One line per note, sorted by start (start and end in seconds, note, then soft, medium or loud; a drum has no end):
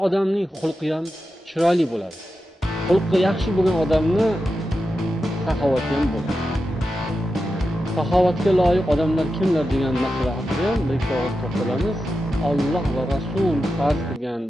0.55 closed hi-hat soft
1.05 closed hi-hat soft
1.59 closed hi-hat medium
2.11 closed hi-hat soft
2.62 2.84 A1 medium
2.62 2.87 A2 medium
2.62 2.88 E3 medium
2.62 2.88 A3 medium
2.62 kick medium
2.62 closed hi-hat medium
2.88 3.09 A1 medium
2.88 3.13 A2 medium
2.88 3.13 E3 medium
2.88 closed hi-hat soft
3.14 3.36 G2 medium
3.14 3.39 A2 medium
3.14 3.39 E3 medium
3.14 snare medium
3.14 closed hi-hat medium
3.40 3.62 A1 medium
3.40 3.65 A2 medium
3.40 3.65 E3 medium
3.40 kick medium
3.40 closed hi-hat medium
3.66 3.89 A1 medium
3.66 3.91 A2 medium
3.66 3.91 E3 medium
3.66 closed hi-hat medium
3.93 4.15 A1 medium
3.93 4.17 A2 medium
3.93 4.17 E3 medium
3.93 kick medium
3.93 closed hi-hat medium
4.19 4.60 A1 medium
4.19 4.44 A2 medium
4.19 4.44 E3 medium
4.19 snare medium
4.19 closed hi-hat medium
4.46 4.70 A2 medium
4.46 4.70 E3 medium
4.46 kick medium
4.46 closed hi-hat medium
4.59 snare soft
4.71 4.93 A1 medium
4.71 4.96 A2 medium
4.71 4.96 E3 medium
4.71 kick medium
4.71 closed hi-hat medium
4.96 5.18 A1 medium
4.96 5.22 A2 medium
4.96 5.22 E3 medium
4.96 closed hi-hat soft
5.23 5.44 A1 medium
5.23 5.48 A2 medium
5.23 5.48 E3 medium
5.23 snare medium
5.23 closed hi-hat medium
5.50 5.71 E2 medium
5.50 5.74 A2 medium
5.50 5.74 E3 medium
5.50 kick medium
5.50 closed hi-hat medium
5.76 6.18 D2 medium
5.76 6.01 D3 medium
5.76 6.02 A3 medium
5.76 6.02 D4 medium
5.76 closed hi-hat medium
6.03 6.27 D3 medium
6.03 6.27 A3 medium
6.03 kick medium
6.03 closed hi-hat soft
6.16 snare soft
6.28 6.49 E1 medium
6.28 6.53 E2 medium
6.28 6.53 B2 medium
6.28 6.54 E3 medium
6.28 snare medium
6.28 closed hi-hat medium
6.54 6.76 G1 medium
6.54 6.79 E2 medium
6.54 6.79 B2 medium
6.54 kick medium
6.54 closed hi-hat medium
6.81 7.02 A1 medium
6.81 7.06 A2 medium
6.81 7.06 E3 medium
6.81 7.07 A3 medium
6.81 kick medium
6.81 closed hi-hat medium
7.07 7.29 A1 medium
7.07 7.31 A2 medium
7.07 7.32 E3 medium
7.07 closed hi-hat soft
7.35 7.55 G2 medium
7.35 7.58 A2 medium
7.35 7.59 E3 medium
7.35 snare loud
7.35 closed hi-hat medium
7.61 7.81 A1 medium
7.61 7.84 A2 medium
7.61 7.85 E3 medium
7.61 kick medium
7.61 closed hi-hat medium
7.85 8.06 A1 medium
7.85 8.10 A2 medium
7.85 8.11 E3 medium
7.85 closed hi-hat medium
8.12 8.34 A1 medium
8.12 8.36 A2 medium
8.12 8.36 E3 medium
8.12 kick medium
8.12 closed hi-hat medium
8.40 8.81 A1 medium
8.40 8.63 A2 medium
8.40 8.63 E3 medium
8.40 snare medium
8.40 closed hi-hat medium
8.65 8.88 A2 medium
8.65 8.89 E3 medium
8.65 kick medium
8.65 closed hi-hat medium
8.90 9.13 A1 medium
8.90 9.14 A2 medium
8.90 9.15 E3 medium
8.90 kick medium
8.90 closed hi-hat medium
9.17 9.39 A1 medium
9.17 9.41 A2 medium
9.17 9.41 E3 medium
9.17 closed hi-hat medium
9.43 9.64 A1 medium
9.43 9.67 A2 medium
9.43 9.68 E3 medium
9.43 snare medium
9.43 closed hi-hat medium
9.70 9.92 A1 medium
9.70 9.94 A2 medium
9.70 9.94 E3 medium
9.70 kick medium
9.70 closed hi-hat medium
9.94 10.37 C2 medium
9.94 10.20 C3 medium
9.94 10.21 G3 medium
9.94 10.21 C4 medium
9.94 closed hi-hat medium
10.21 10.46 C3 medium
10.21 10.46 G3 medium
10.21 kick medium
10.21 closed hi-hat soft
10.38 snare soft
10.47 10.68 E1 medium
10.47 10.73 E2 medium
10.47 10.74 B2 medium
10.47 10.74 E3 medium
10.51 snare medium
10.51 closed hi-hat medium
10.76 10.96 E1 medium
10.76 10.99 E2 medium
10.76 10.99 B2 medium
10.76 kick medium
10.76 closed hi-hat soft
11.02 11.23 A1 medium
11.02 11.26 A2 medium
11.02 11.27 E3 medium
11.02 11.27 A3 medium
11.02 kick medium
11.02 closed hi-hat medium
11.28 11.49 A1 medium
11.28 11.52 A2 medium
11.28 11.52 E3 medium
11.28 closed hi-hat soft
11.54 11.75 G2 medium
11.54 11.78 A2 medium
11.54 11.78 E3 medium
11.54 snare medium
11.54 closed hi-hat medium
11.79 12.01 A1 medium
11.79 12.04 A2 medium
11.79 12.04 E3 medium
11.79 kick medium
11.79 closed hi-hat medium
12.07 12.27 A1 medium
12.07 12.30 A2 medium
12.07 12.31 E3 medium
12.07 closed hi-hat medium
12.33 12.53 A1 medium
12.33 12.57 A2 medium
12.33 12.57 E3 medium
12.33 kick medium
12.33 closed hi-hat medium
12.58 13.00 A1 medium
12.58 12.83 A2 medium
12.58 12.83 E3 medium
12.58 snare medium
12.58 closed hi-hat medium
12.84 13.08 A2 medium
12.84 13.09 E3 medium
12.84 kick medium
12.84 closed hi-hat medium
13.11 13.32 A1 medium
13.11 13.35 A2 medium
13.11 13.35 E3 medium
13.11 kick loud
13.11 closed hi-hat medium
13.37 13.58 A1 medium
13.37 13.61 A2 medium
13.37 13.61 E3 medium
13.37 closed hi-hat medium
13.63 13.85 A1 medium
13.63 13.88 A2 medium
13.63 13.88 E3 medium
13.63 snare medium
13.63 closed hi-hat medium
13.90 14.11 E2 medium
13.90 14.15 A2 medium
13.90 14.14 E3 medium
13.90 kick medium
13.90 closed hi-hat medium